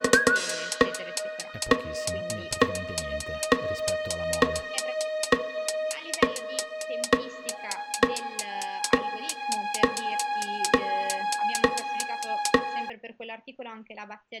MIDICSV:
0, 0, Header, 1, 4, 480
1, 0, Start_track
1, 0, Tempo, 451128
1, 384, Time_signature, 4, 2, 24, 8
1, 13721, End_track
2, 0, Start_track
2, 0, Title_t, "Flute"
2, 0, Program_c, 0, 73
2, 142, Note_on_c, 0, 92, 89
2, 259, Note_off_c, 0, 92, 0
2, 287, Note_on_c, 0, 90, 93
2, 383, Note_off_c, 0, 90, 0
2, 13721, End_track
3, 0, Start_track
3, 0, Title_t, "Violin section"
3, 0, Program_c, 1, 48
3, 0, Note_on_c, 1, 75, 84
3, 374, Note_off_c, 1, 75, 0
3, 387, Note_on_c, 1, 75, 77
3, 8064, Note_on_c, 1, 80, 78
3, 8077, Note_off_c, 1, 75, 0
3, 13721, Note_off_c, 1, 80, 0
3, 13721, End_track
4, 0, Start_track
4, 0, Title_t, "Drums"
4, 46, Note_on_c, 9, 37, 56
4, 46, Note_on_c, 9, 42, 41
4, 140, Note_off_c, 9, 37, 0
4, 140, Note_on_c, 9, 37, 82
4, 140, Note_on_c, 9, 46, 121
4, 153, Note_off_c, 9, 42, 0
4, 246, Note_off_c, 9, 37, 0
4, 246, Note_off_c, 9, 46, 0
4, 285, Note_on_c, 9, 37, 82
4, 285, Note_on_c, 9, 42, 64
4, 381, Note_on_c, 9, 49, 76
4, 391, Note_off_c, 9, 37, 0
4, 391, Note_off_c, 9, 42, 0
4, 487, Note_off_c, 9, 49, 0
4, 525, Note_on_c, 9, 42, 48
4, 632, Note_off_c, 9, 42, 0
4, 765, Note_on_c, 9, 42, 57
4, 860, Note_on_c, 9, 37, 98
4, 872, Note_off_c, 9, 42, 0
4, 967, Note_off_c, 9, 37, 0
4, 1005, Note_on_c, 9, 42, 43
4, 1112, Note_off_c, 9, 42, 0
4, 1246, Note_on_c, 9, 42, 59
4, 1352, Note_off_c, 9, 42, 0
4, 1486, Note_on_c, 9, 42, 31
4, 1592, Note_off_c, 9, 42, 0
4, 1725, Note_on_c, 9, 42, 57
4, 1821, Note_on_c, 9, 37, 106
4, 1832, Note_off_c, 9, 42, 0
4, 1928, Note_off_c, 9, 37, 0
4, 2206, Note_on_c, 9, 42, 55
4, 2312, Note_off_c, 9, 42, 0
4, 2447, Note_on_c, 9, 42, 44
4, 2553, Note_off_c, 9, 42, 0
4, 2687, Note_on_c, 9, 42, 54
4, 2782, Note_on_c, 9, 37, 104
4, 2793, Note_off_c, 9, 42, 0
4, 2889, Note_off_c, 9, 37, 0
4, 2928, Note_on_c, 9, 42, 43
4, 3034, Note_off_c, 9, 42, 0
4, 3168, Note_on_c, 9, 42, 56
4, 3275, Note_off_c, 9, 42, 0
4, 3408, Note_on_c, 9, 42, 32
4, 3514, Note_off_c, 9, 42, 0
4, 3648, Note_on_c, 9, 42, 56
4, 3743, Note_on_c, 9, 37, 113
4, 3755, Note_off_c, 9, 42, 0
4, 3849, Note_off_c, 9, 37, 0
4, 4127, Note_on_c, 9, 42, 59
4, 4234, Note_off_c, 9, 42, 0
4, 4368, Note_on_c, 9, 42, 47
4, 4474, Note_off_c, 9, 42, 0
4, 4608, Note_on_c, 9, 42, 57
4, 4703, Note_on_c, 9, 37, 108
4, 4715, Note_off_c, 9, 42, 0
4, 4809, Note_off_c, 9, 37, 0
4, 4848, Note_on_c, 9, 42, 43
4, 4954, Note_off_c, 9, 42, 0
4, 5088, Note_on_c, 9, 42, 60
4, 5194, Note_off_c, 9, 42, 0
4, 5328, Note_on_c, 9, 42, 31
4, 5434, Note_off_c, 9, 42, 0
4, 5568, Note_on_c, 9, 42, 57
4, 5664, Note_on_c, 9, 37, 103
4, 5674, Note_off_c, 9, 42, 0
4, 5770, Note_off_c, 9, 37, 0
4, 6048, Note_on_c, 9, 42, 57
4, 6154, Note_off_c, 9, 42, 0
4, 6286, Note_on_c, 9, 42, 47
4, 6393, Note_off_c, 9, 42, 0
4, 6528, Note_on_c, 9, 42, 56
4, 6623, Note_on_c, 9, 37, 106
4, 6634, Note_off_c, 9, 42, 0
4, 6729, Note_off_c, 9, 37, 0
4, 6768, Note_on_c, 9, 42, 45
4, 6874, Note_off_c, 9, 42, 0
4, 7008, Note_on_c, 9, 42, 60
4, 7114, Note_off_c, 9, 42, 0
4, 7248, Note_on_c, 9, 42, 31
4, 7354, Note_off_c, 9, 42, 0
4, 7488, Note_on_c, 9, 42, 57
4, 7582, Note_on_c, 9, 37, 109
4, 7594, Note_off_c, 9, 42, 0
4, 7688, Note_off_c, 9, 37, 0
4, 7968, Note_on_c, 9, 42, 61
4, 8074, Note_off_c, 9, 42, 0
4, 8207, Note_on_c, 9, 42, 47
4, 8314, Note_off_c, 9, 42, 0
4, 8446, Note_on_c, 9, 42, 59
4, 8541, Note_on_c, 9, 37, 106
4, 8553, Note_off_c, 9, 42, 0
4, 8647, Note_off_c, 9, 37, 0
4, 8687, Note_on_c, 9, 42, 45
4, 8793, Note_off_c, 9, 42, 0
4, 8926, Note_on_c, 9, 42, 61
4, 9033, Note_off_c, 9, 42, 0
4, 9167, Note_on_c, 9, 42, 34
4, 9274, Note_off_c, 9, 42, 0
4, 9408, Note_on_c, 9, 42, 62
4, 9503, Note_on_c, 9, 37, 105
4, 9514, Note_off_c, 9, 42, 0
4, 9610, Note_off_c, 9, 37, 0
4, 9888, Note_on_c, 9, 42, 61
4, 9994, Note_off_c, 9, 42, 0
4, 10128, Note_on_c, 9, 42, 50
4, 10234, Note_off_c, 9, 42, 0
4, 10367, Note_on_c, 9, 42, 60
4, 10462, Note_on_c, 9, 37, 103
4, 10474, Note_off_c, 9, 42, 0
4, 10568, Note_off_c, 9, 37, 0
4, 10607, Note_on_c, 9, 42, 49
4, 10713, Note_off_c, 9, 42, 0
4, 10847, Note_on_c, 9, 42, 62
4, 10953, Note_off_c, 9, 42, 0
4, 11087, Note_on_c, 9, 42, 36
4, 11193, Note_off_c, 9, 42, 0
4, 11327, Note_on_c, 9, 42, 66
4, 11423, Note_on_c, 9, 37, 107
4, 11433, Note_off_c, 9, 42, 0
4, 11529, Note_off_c, 9, 37, 0
4, 11808, Note_on_c, 9, 42, 63
4, 11915, Note_off_c, 9, 42, 0
4, 12048, Note_on_c, 9, 42, 49
4, 12155, Note_off_c, 9, 42, 0
4, 12288, Note_on_c, 9, 42, 62
4, 12383, Note_on_c, 9, 37, 101
4, 12395, Note_off_c, 9, 42, 0
4, 12490, Note_off_c, 9, 37, 0
4, 12529, Note_on_c, 9, 42, 48
4, 12635, Note_off_c, 9, 42, 0
4, 12769, Note_on_c, 9, 42, 65
4, 12875, Note_off_c, 9, 42, 0
4, 13008, Note_on_c, 9, 42, 35
4, 13114, Note_off_c, 9, 42, 0
4, 13249, Note_on_c, 9, 42, 62
4, 13344, Note_on_c, 9, 37, 95
4, 13356, Note_off_c, 9, 42, 0
4, 13450, Note_off_c, 9, 37, 0
4, 13721, End_track
0, 0, End_of_file